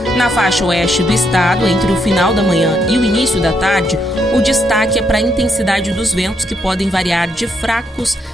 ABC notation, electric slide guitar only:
X:1
M:4/4
L:1/16
Q:1/4=117
K:A
V:1 name="Electric slide guitar"
B4 z2 A2 F4 E3 z | c6 B2 A6 z2 | c16- | c16 |]